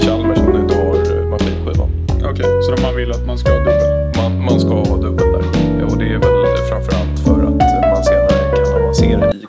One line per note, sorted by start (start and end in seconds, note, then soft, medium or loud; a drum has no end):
0.01 0.35 F#1 medium
0.01 0.23 E4 medium
0.01 snare loud
0.01 closed hi-hat medium
0.24 0.48 E4 medium
0.36 1.36 E1 loud
0.36 0.85 F#3 medium
0.36 0.86 G#3 medium
0.36 0.86 D4 medium
0.36 kick loud
0.36 shaker medium
0.47 0.71 F#4 medium
0.70 0.92 G#4 medium
0.70 closed hi-hat loud
0.93 1.59 G#4 medium
0.93 snare soft
1.05 closed hi-hat soft
1.05 shaker soft
1.39 2.05 E1 loud
1.39 snare loud
1.39 closed hi-hat medium
1.73 kick loud
1.73 shaker medium
2.09 2.74 F#1 loud
2.09 kick loud
2.09 closed hi-hat medium
2.43 3.50 B4 loud
2.43 shaker medium
2.77 3.43 B1 medium
2.77 snare loud
2.77 closed hi-hat medium
3.13 shaker medium
3.46 4.12 D2 loud
3.46 3.66 C#5 medium
3.46 kick loud
3.46 closed hi-hat medium
3.67 4.00 D5 medium
3.67 snare soft
3.79 shaker medium
4.14 4.81 F#2 medium
4.14 snare loud
4.14 closed hi-hat medium
4.49 5.49 E3 medium
4.49 5.49 F#3 soft
4.49 5.50 G#3 medium
4.49 5.50 C#4 medium
4.49 closed hi-hat medium
4.49 shaker medium
4.84 5.50 E2 medium
4.84 kick loud
4.84 closed hi-hat loud
5.18 6.25 A#4 medium
5.18 kick medium
5.18 shaker medium
5.41 snare soft
5.53 5.86 F#1 medium
5.53 6.19 E3 medium
5.53 6.19 A#3 soft
5.53 6.19 D4 medium
5.53 snare loud
5.53 closed hi-hat medium
5.88 6.21 A#1 medium
5.88 shaker medium
6.22 6.88 B1 loud
6.22 6.44 B4 loud
6.22 kick loud
6.22 closed hi-hat medium
6.43 6.76 C#5 medium
6.43 snare soft
6.56 closed hi-hat soft
6.56 shaker soft
6.90 7.57 D2 medium
6.90 snare loud
6.90 closed hi-hat medium
7.25 8.94 A3 soft
7.25 8.95 C#4 medium
7.25 8.94 D4 medium
7.25 kick loud
7.25 shaker medium
7.60 8.26 B1 medium
7.60 7.84 F#5 loud
7.60 kick loud
7.60 closed hi-hat loud
7.83 8.07 E5 loud
7.95 shaker medium
8.06 8.30 D5 loud
8.29 8.95 C#2 medium
8.29 8.53 C#5 medium
8.29 snare loud
8.29 closed hi-hat medium
8.53 8.76 B4 loud
8.65 shaker medium
8.76 9.19 A#4 medium
8.98 9.32 F#1 loud
8.98 9.32 E3 medium
8.98 9.32 G#3 soft
8.98 9.32 A#3 medium
8.98 kick loud
8.98 closed hi-hat loud
9.22 9.32 D5 medium